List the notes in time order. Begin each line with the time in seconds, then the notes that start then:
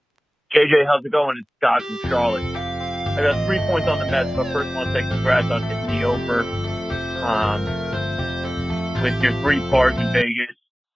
1.80 G4
2.04 F1 F2 A4
2.29 C4
2.42 F1
2.55 G4 F5
2.80 C4
3.06 G1 G4 F5
3.32 A1 C4 D#5
3.58 G1 A3
3.84 G1 C4
4.09 F1 F2 D5
4.35 F1 C4
4.60 G4 C5
4.86 G1 C4
5.11 A1 G4 A4
5.37 A1 C4
5.62 A3
5.88 G1 C4 G4
6.13 F1 F2 G4
6.39 C4 A4
6.53 G1
6.64 A3
6.90 F1 G4 C5
7.16 F3
7.35 C5
7.42 G1 C4 A#4
7.67 F1 A3
7.93 G1 C4 C5
8.18 F1 F2 G4
8.44 C4 A4
8.57 F1
8.70 F2 A3
8.95 A1 F4 G4
9.08 G4
9.20 F3 G4
9.46 F1 C4 A4
9.72 C2 A3
9.97 A#1 C4 C5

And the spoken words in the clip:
JJ, how's it going? It's Scott from Charlotte. I got three points on the Mets, but first I want to say congrats on hitting the over um, with your three pars in Vegas.